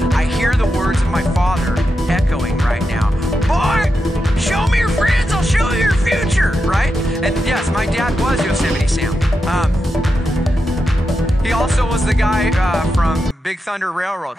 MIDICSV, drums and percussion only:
0, 0, Header, 1, 2, 480
1, 0, Start_track
1, 0, Tempo, 413793
1, 617, Time_signature, 4, 2, 24, 8
1, 15436, End_track
2, 0, Start_track
2, 0, Title_t, "Drums"
2, 17, Note_on_c, 9, 42, 51
2, 133, Note_off_c, 9, 42, 0
2, 137, Note_on_c, 9, 36, 121
2, 137, Note_on_c, 9, 39, 120
2, 137, Note_on_c, 9, 42, 76
2, 137, Note_on_c, 9, 60, 37
2, 253, Note_off_c, 9, 36, 0
2, 253, Note_off_c, 9, 39, 0
2, 253, Note_off_c, 9, 42, 0
2, 253, Note_off_c, 9, 60, 0
2, 257, Note_on_c, 9, 42, 51
2, 373, Note_off_c, 9, 42, 0
2, 377, Note_on_c, 9, 46, 115
2, 493, Note_off_c, 9, 46, 0
2, 497, Note_on_c, 9, 42, 52
2, 613, Note_off_c, 9, 42, 0
2, 617, Note_on_c, 9, 36, 120
2, 617, Note_on_c, 9, 42, 76
2, 733, Note_off_c, 9, 36, 0
2, 733, Note_off_c, 9, 42, 0
2, 737, Note_on_c, 9, 46, 63
2, 737, Note_on_c, 9, 60, 81
2, 853, Note_off_c, 9, 46, 0
2, 853, Note_off_c, 9, 60, 0
2, 857, Note_on_c, 9, 46, 111
2, 973, Note_off_c, 9, 46, 0
2, 977, Note_on_c, 9, 42, 50
2, 1093, Note_off_c, 9, 42, 0
2, 1097, Note_on_c, 9, 36, 126
2, 1097, Note_on_c, 9, 39, 117
2, 1097, Note_on_c, 9, 42, 77
2, 1213, Note_off_c, 9, 36, 0
2, 1213, Note_off_c, 9, 39, 0
2, 1213, Note_off_c, 9, 42, 0
2, 1217, Note_on_c, 9, 42, 52
2, 1333, Note_off_c, 9, 42, 0
2, 1337, Note_on_c, 9, 46, 110
2, 1453, Note_off_c, 9, 46, 0
2, 1457, Note_on_c, 9, 42, 52
2, 1457, Note_on_c, 9, 60, 39
2, 1573, Note_off_c, 9, 42, 0
2, 1573, Note_off_c, 9, 60, 0
2, 1577, Note_on_c, 9, 36, 125
2, 1577, Note_on_c, 9, 42, 76
2, 1693, Note_off_c, 9, 36, 0
2, 1693, Note_off_c, 9, 42, 0
2, 1697, Note_on_c, 9, 42, 52
2, 1813, Note_off_c, 9, 42, 0
2, 1817, Note_on_c, 9, 39, 62
2, 1817, Note_on_c, 9, 46, 114
2, 1933, Note_off_c, 9, 39, 0
2, 1933, Note_off_c, 9, 46, 0
2, 1937, Note_on_c, 9, 42, 51
2, 2053, Note_off_c, 9, 42, 0
2, 2057, Note_on_c, 9, 36, 117
2, 2057, Note_on_c, 9, 39, 115
2, 2057, Note_on_c, 9, 42, 76
2, 2057, Note_on_c, 9, 60, 79
2, 2173, Note_off_c, 9, 36, 0
2, 2173, Note_off_c, 9, 39, 0
2, 2173, Note_off_c, 9, 42, 0
2, 2173, Note_off_c, 9, 60, 0
2, 2177, Note_on_c, 9, 42, 52
2, 2293, Note_off_c, 9, 42, 0
2, 2297, Note_on_c, 9, 46, 116
2, 2413, Note_off_c, 9, 46, 0
2, 2417, Note_on_c, 9, 42, 51
2, 2533, Note_off_c, 9, 42, 0
2, 2537, Note_on_c, 9, 36, 120
2, 2537, Note_on_c, 9, 42, 77
2, 2537, Note_on_c, 9, 60, 41
2, 2653, Note_off_c, 9, 36, 0
2, 2653, Note_off_c, 9, 42, 0
2, 2653, Note_off_c, 9, 60, 0
2, 2657, Note_on_c, 9, 42, 51
2, 2773, Note_off_c, 9, 42, 0
2, 2777, Note_on_c, 9, 46, 109
2, 2893, Note_off_c, 9, 46, 0
2, 2897, Note_on_c, 9, 42, 50
2, 3013, Note_off_c, 9, 42, 0
2, 3017, Note_on_c, 9, 36, 124
2, 3017, Note_on_c, 9, 39, 116
2, 3017, Note_on_c, 9, 42, 80
2, 3133, Note_off_c, 9, 36, 0
2, 3133, Note_off_c, 9, 39, 0
2, 3133, Note_off_c, 9, 42, 0
2, 3137, Note_on_c, 9, 42, 53
2, 3137, Note_on_c, 9, 60, 85
2, 3253, Note_off_c, 9, 42, 0
2, 3253, Note_off_c, 9, 60, 0
2, 3257, Note_on_c, 9, 46, 106
2, 3373, Note_off_c, 9, 46, 0
2, 3377, Note_on_c, 9, 42, 49
2, 3493, Note_off_c, 9, 42, 0
2, 3497, Note_on_c, 9, 36, 120
2, 3497, Note_on_c, 9, 42, 80
2, 3613, Note_off_c, 9, 36, 0
2, 3613, Note_off_c, 9, 42, 0
2, 3617, Note_on_c, 9, 42, 51
2, 3733, Note_off_c, 9, 42, 0
2, 3737, Note_on_c, 9, 46, 109
2, 3853, Note_off_c, 9, 46, 0
2, 3857, Note_on_c, 9, 42, 51
2, 3857, Note_on_c, 9, 60, 41
2, 3973, Note_off_c, 9, 42, 0
2, 3973, Note_off_c, 9, 60, 0
2, 3977, Note_on_c, 9, 36, 114
2, 3977, Note_on_c, 9, 39, 114
2, 3977, Note_on_c, 9, 42, 77
2, 4093, Note_off_c, 9, 36, 0
2, 4093, Note_off_c, 9, 39, 0
2, 4093, Note_off_c, 9, 42, 0
2, 4097, Note_on_c, 9, 42, 50
2, 4213, Note_off_c, 9, 42, 0
2, 4217, Note_on_c, 9, 46, 114
2, 4333, Note_off_c, 9, 46, 0
2, 4337, Note_on_c, 9, 42, 53
2, 4453, Note_off_c, 9, 42, 0
2, 4457, Note_on_c, 9, 36, 111
2, 4457, Note_on_c, 9, 42, 80
2, 4457, Note_on_c, 9, 60, 82
2, 4573, Note_off_c, 9, 36, 0
2, 4573, Note_off_c, 9, 42, 0
2, 4573, Note_off_c, 9, 60, 0
2, 4577, Note_on_c, 9, 46, 58
2, 4693, Note_off_c, 9, 46, 0
2, 4697, Note_on_c, 9, 46, 99
2, 4813, Note_off_c, 9, 46, 0
2, 4817, Note_on_c, 9, 42, 54
2, 4933, Note_off_c, 9, 42, 0
2, 4937, Note_on_c, 9, 39, 117
2, 4937, Note_on_c, 9, 42, 82
2, 4938, Note_on_c, 9, 36, 120
2, 5053, Note_off_c, 9, 39, 0
2, 5053, Note_off_c, 9, 42, 0
2, 5054, Note_off_c, 9, 36, 0
2, 5057, Note_on_c, 9, 42, 53
2, 5173, Note_off_c, 9, 42, 0
2, 5177, Note_on_c, 9, 46, 103
2, 5177, Note_on_c, 9, 60, 43
2, 5293, Note_off_c, 9, 46, 0
2, 5293, Note_off_c, 9, 60, 0
2, 5297, Note_on_c, 9, 42, 52
2, 5413, Note_off_c, 9, 42, 0
2, 5417, Note_on_c, 9, 42, 82
2, 5418, Note_on_c, 9, 36, 119
2, 5533, Note_off_c, 9, 42, 0
2, 5534, Note_off_c, 9, 36, 0
2, 5537, Note_on_c, 9, 42, 53
2, 5653, Note_off_c, 9, 42, 0
2, 5657, Note_on_c, 9, 39, 61
2, 5657, Note_on_c, 9, 46, 109
2, 5773, Note_off_c, 9, 39, 0
2, 5773, Note_off_c, 9, 46, 0
2, 5777, Note_on_c, 9, 60, 83
2, 5893, Note_off_c, 9, 60, 0
2, 5897, Note_on_c, 9, 39, 110
2, 5897, Note_on_c, 9, 42, 77
2, 5898, Note_on_c, 9, 36, 112
2, 6013, Note_off_c, 9, 39, 0
2, 6013, Note_off_c, 9, 42, 0
2, 6014, Note_off_c, 9, 36, 0
2, 6017, Note_on_c, 9, 42, 53
2, 6133, Note_off_c, 9, 42, 0
2, 6137, Note_on_c, 9, 46, 105
2, 6253, Note_off_c, 9, 46, 0
2, 6257, Note_on_c, 9, 42, 55
2, 6373, Note_off_c, 9, 42, 0
2, 6377, Note_on_c, 9, 42, 80
2, 6378, Note_on_c, 9, 36, 117
2, 6493, Note_off_c, 9, 42, 0
2, 6494, Note_off_c, 9, 36, 0
2, 6498, Note_on_c, 9, 42, 53
2, 6498, Note_on_c, 9, 60, 41
2, 6614, Note_off_c, 9, 42, 0
2, 6614, Note_off_c, 9, 60, 0
2, 6617, Note_on_c, 9, 46, 102
2, 6733, Note_off_c, 9, 46, 0
2, 6737, Note_on_c, 9, 42, 56
2, 6853, Note_off_c, 9, 42, 0
2, 6857, Note_on_c, 9, 39, 118
2, 6857, Note_on_c, 9, 42, 85
2, 6858, Note_on_c, 9, 36, 121
2, 6973, Note_off_c, 9, 39, 0
2, 6973, Note_off_c, 9, 42, 0
2, 6974, Note_off_c, 9, 36, 0
2, 6977, Note_on_c, 9, 42, 55
2, 7093, Note_off_c, 9, 42, 0
2, 7097, Note_on_c, 9, 46, 104
2, 7097, Note_on_c, 9, 60, 84
2, 7213, Note_off_c, 9, 46, 0
2, 7213, Note_off_c, 9, 60, 0
2, 7217, Note_on_c, 9, 42, 54
2, 7333, Note_off_c, 9, 42, 0
2, 7337, Note_on_c, 9, 42, 82
2, 7338, Note_on_c, 9, 36, 115
2, 7453, Note_off_c, 9, 42, 0
2, 7454, Note_off_c, 9, 36, 0
2, 7457, Note_on_c, 9, 42, 56
2, 7573, Note_off_c, 9, 42, 0
2, 7577, Note_on_c, 9, 46, 103
2, 7693, Note_off_c, 9, 46, 0
2, 7697, Note_on_c, 9, 42, 54
2, 7813, Note_off_c, 9, 42, 0
2, 7817, Note_on_c, 9, 36, 112
2, 7817, Note_on_c, 9, 39, 119
2, 7817, Note_on_c, 9, 42, 83
2, 7817, Note_on_c, 9, 60, 40
2, 7933, Note_off_c, 9, 36, 0
2, 7933, Note_off_c, 9, 39, 0
2, 7933, Note_off_c, 9, 42, 0
2, 7933, Note_off_c, 9, 60, 0
2, 7937, Note_on_c, 9, 42, 54
2, 8053, Note_off_c, 9, 42, 0
2, 8057, Note_on_c, 9, 46, 104
2, 8173, Note_off_c, 9, 46, 0
2, 8177, Note_on_c, 9, 42, 57
2, 8293, Note_off_c, 9, 42, 0
2, 8297, Note_on_c, 9, 42, 84
2, 8413, Note_off_c, 9, 42, 0
2, 8417, Note_on_c, 9, 46, 61
2, 8417, Note_on_c, 9, 60, 77
2, 8533, Note_off_c, 9, 46, 0
2, 8533, Note_off_c, 9, 60, 0
2, 8537, Note_on_c, 9, 39, 62
2, 8537, Note_on_c, 9, 46, 104
2, 8653, Note_off_c, 9, 39, 0
2, 8653, Note_off_c, 9, 46, 0
2, 8777, Note_on_c, 9, 39, 125
2, 8777, Note_on_c, 9, 42, 84
2, 8893, Note_off_c, 9, 39, 0
2, 8893, Note_off_c, 9, 42, 0
2, 8897, Note_on_c, 9, 42, 59
2, 9013, Note_off_c, 9, 42, 0
2, 9017, Note_on_c, 9, 46, 101
2, 9133, Note_off_c, 9, 46, 0
2, 9137, Note_on_c, 9, 42, 54
2, 9137, Note_on_c, 9, 60, 39
2, 9253, Note_off_c, 9, 42, 0
2, 9253, Note_off_c, 9, 60, 0
2, 9257, Note_on_c, 9, 38, 62
2, 9257, Note_on_c, 9, 42, 83
2, 9373, Note_off_c, 9, 38, 0
2, 9373, Note_off_c, 9, 42, 0
2, 9377, Note_on_c, 9, 38, 59
2, 9377, Note_on_c, 9, 42, 58
2, 9493, Note_off_c, 9, 38, 0
2, 9493, Note_off_c, 9, 42, 0
2, 9497, Note_on_c, 9, 38, 78
2, 9497, Note_on_c, 9, 46, 103
2, 9613, Note_off_c, 9, 38, 0
2, 9613, Note_off_c, 9, 46, 0
2, 9617, Note_on_c, 9, 38, 70
2, 9617, Note_on_c, 9, 42, 55
2, 9733, Note_off_c, 9, 38, 0
2, 9733, Note_off_c, 9, 42, 0
2, 9737, Note_on_c, 9, 38, 86
2, 9737, Note_on_c, 9, 39, 118
2, 9737, Note_on_c, 9, 42, 82
2, 9737, Note_on_c, 9, 60, 76
2, 9853, Note_off_c, 9, 38, 0
2, 9853, Note_off_c, 9, 39, 0
2, 9853, Note_off_c, 9, 42, 0
2, 9853, Note_off_c, 9, 60, 0
2, 9857, Note_on_c, 9, 42, 55
2, 9973, Note_off_c, 9, 42, 0
2, 9977, Note_on_c, 9, 38, 103
2, 9977, Note_on_c, 9, 46, 104
2, 10093, Note_off_c, 9, 38, 0
2, 10093, Note_off_c, 9, 46, 0
2, 10097, Note_on_c, 9, 38, 90
2, 10097, Note_on_c, 9, 42, 57
2, 10213, Note_off_c, 9, 38, 0
2, 10213, Note_off_c, 9, 42, 0
2, 10217, Note_on_c, 9, 42, 84
2, 10217, Note_on_c, 9, 60, 37
2, 10218, Note_on_c, 9, 36, 121
2, 10333, Note_off_c, 9, 42, 0
2, 10333, Note_off_c, 9, 60, 0
2, 10334, Note_off_c, 9, 36, 0
2, 10337, Note_on_c, 9, 42, 56
2, 10453, Note_off_c, 9, 42, 0
2, 10457, Note_on_c, 9, 46, 107
2, 10573, Note_off_c, 9, 46, 0
2, 10577, Note_on_c, 9, 42, 54
2, 10693, Note_off_c, 9, 42, 0
2, 10697, Note_on_c, 9, 39, 127
2, 10697, Note_on_c, 9, 42, 83
2, 10698, Note_on_c, 9, 36, 121
2, 10813, Note_off_c, 9, 39, 0
2, 10813, Note_off_c, 9, 42, 0
2, 10814, Note_off_c, 9, 36, 0
2, 10817, Note_on_c, 9, 42, 57
2, 10817, Note_on_c, 9, 60, 77
2, 10933, Note_off_c, 9, 42, 0
2, 10933, Note_off_c, 9, 60, 0
2, 10937, Note_on_c, 9, 46, 110
2, 11053, Note_off_c, 9, 46, 0
2, 11057, Note_on_c, 9, 42, 57
2, 11173, Note_off_c, 9, 42, 0
2, 11177, Note_on_c, 9, 42, 83
2, 11178, Note_on_c, 9, 36, 122
2, 11293, Note_off_c, 9, 42, 0
2, 11294, Note_off_c, 9, 36, 0
2, 11297, Note_on_c, 9, 42, 57
2, 11413, Note_off_c, 9, 42, 0
2, 11417, Note_on_c, 9, 46, 109
2, 11533, Note_off_c, 9, 46, 0
2, 11537, Note_on_c, 9, 42, 57
2, 11537, Note_on_c, 9, 60, 39
2, 11653, Note_off_c, 9, 42, 0
2, 11653, Note_off_c, 9, 60, 0
2, 11657, Note_on_c, 9, 39, 124
2, 11657, Note_on_c, 9, 42, 82
2, 11658, Note_on_c, 9, 36, 120
2, 11773, Note_off_c, 9, 39, 0
2, 11773, Note_off_c, 9, 42, 0
2, 11774, Note_off_c, 9, 36, 0
2, 11777, Note_on_c, 9, 42, 55
2, 11893, Note_off_c, 9, 42, 0
2, 11897, Note_on_c, 9, 46, 111
2, 12013, Note_off_c, 9, 46, 0
2, 12017, Note_on_c, 9, 42, 55
2, 12133, Note_off_c, 9, 42, 0
2, 12137, Note_on_c, 9, 42, 83
2, 12137, Note_on_c, 9, 60, 75
2, 12138, Note_on_c, 9, 36, 122
2, 12253, Note_off_c, 9, 42, 0
2, 12253, Note_off_c, 9, 60, 0
2, 12254, Note_off_c, 9, 36, 0
2, 12257, Note_on_c, 9, 46, 64
2, 12373, Note_off_c, 9, 46, 0
2, 12377, Note_on_c, 9, 46, 108
2, 12493, Note_off_c, 9, 46, 0
2, 12497, Note_on_c, 9, 42, 54
2, 12613, Note_off_c, 9, 42, 0
2, 12617, Note_on_c, 9, 39, 127
2, 12617, Note_on_c, 9, 42, 84
2, 12618, Note_on_c, 9, 36, 127
2, 12733, Note_off_c, 9, 39, 0
2, 12733, Note_off_c, 9, 42, 0
2, 12734, Note_off_c, 9, 36, 0
2, 12737, Note_on_c, 9, 42, 55
2, 12853, Note_off_c, 9, 42, 0
2, 12857, Note_on_c, 9, 46, 109
2, 12857, Note_on_c, 9, 60, 40
2, 12973, Note_off_c, 9, 46, 0
2, 12973, Note_off_c, 9, 60, 0
2, 12977, Note_on_c, 9, 42, 55
2, 13093, Note_off_c, 9, 42, 0
2, 13097, Note_on_c, 9, 42, 83
2, 13098, Note_on_c, 9, 36, 124
2, 13213, Note_off_c, 9, 42, 0
2, 13214, Note_off_c, 9, 36, 0
2, 13217, Note_on_c, 9, 42, 53
2, 13333, Note_off_c, 9, 42, 0
2, 13337, Note_on_c, 9, 39, 67
2, 13337, Note_on_c, 9, 46, 112
2, 13453, Note_off_c, 9, 39, 0
2, 13453, Note_off_c, 9, 46, 0
2, 13457, Note_on_c, 9, 42, 55
2, 13457, Note_on_c, 9, 60, 76
2, 13573, Note_off_c, 9, 42, 0
2, 13573, Note_off_c, 9, 60, 0
2, 13577, Note_on_c, 9, 36, 124
2, 13577, Note_on_c, 9, 39, 125
2, 13577, Note_on_c, 9, 42, 82
2, 13693, Note_off_c, 9, 36, 0
2, 13693, Note_off_c, 9, 39, 0
2, 13693, Note_off_c, 9, 42, 0
2, 13698, Note_on_c, 9, 42, 55
2, 13814, Note_off_c, 9, 42, 0
2, 13817, Note_on_c, 9, 46, 111
2, 13933, Note_off_c, 9, 46, 0
2, 13937, Note_on_c, 9, 42, 53
2, 14053, Note_off_c, 9, 42, 0
2, 14057, Note_on_c, 9, 36, 124
2, 14057, Note_on_c, 9, 42, 79
2, 14173, Note_off_c, 9, 36, 0
2, 14173, Note_off_c, 9, 42, 0
2, 14177, Note_on_c, 9, 42, 52
2, 14177, Note_on_c, 9, 60, 39
2, 14293, Note_off_c, 9, 42, 0
2, 14293, Note_off_c, 9, 60, 0
2, 14297, Note_on_c, 9, 46, 110
2, 14413, Note_off_c, 9, 46, 0
2, 14417, Note_on_c, 9, 42, 51
2, 14533, Note_off_c, 9, 42, 0
2, 14537, Note_on_c, 9, 36, 127
2, 14537, Note_on_c, 9, 39, 126
2, 14537, Note_on_c, 9, 42, 82
2, 14653, Note_off_c, 9, 36, 0
2, 14653, Note_off_c, 9, 39, 0
2, 14653, Note_off_c, 9, 42, 0
2, 14657, Note_on_c, 9, 42, 53
2, 14773, Note_off_c, 9, 42, 0
2, 14777, Note_on_c, 9, 46, 112
2, 14777, Note_on_c, 9, 60, 82
2, 14893, Note_off_c, 9, 46, 0
2, 14893, Note_off_c, 9, 60, 0
2, 14897, Note_on_c, 9, 42, 52
2, 15013, Note_off_c, 9, 42, 0
2, 15017, Note_on_c, 9, 36, 127
2, 15017, Note_on_c, 9, 42, 79
2, 15133, Note_off_c, 9, 36, 0
2, 15133, Note_off_c, 9, 42, 0
2, 15137, Note_on_c, 9, 42, 55
2, 15253, Note_off_c, 9, 42, 0
2, 15257, Note_on_c, 9, 46, 116
2, 15373, Note_off_c, 9, 46, 0
2, 15377, Note_on_c, 9, 42, 51
2, 15436, Note_off_c, 9, 42, 0
2, 15436, End_track
0, 0, End_of_file